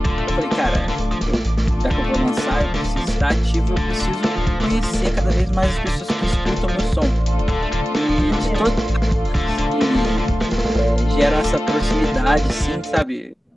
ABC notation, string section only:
X:1
M:4/4
L:1/16
Q:"Swing 16ths" 1/4=129
K:Dm
V:1 name="String section"
[A,DFA]6- [A,DFA] [A,DFA] z6 [A,DFA]2- | [A,DFA]6- [A,DFA] [A,DFA] z6 [A,DFA]2- | [A,DFA]6- [A,DFA] [A,DFA] z8 | z6 z [A,DFA] z6 [A,DFA]2- |
[A,DFA]6- [A,DFA] [A,DFA] z6 [A,DFA]2- | [A,DFA]6- [A,DFA] [A,DFA] z6 [A,DFA]2- | [A,DFA]6- [A,DFA] [A,DFA] z8 |]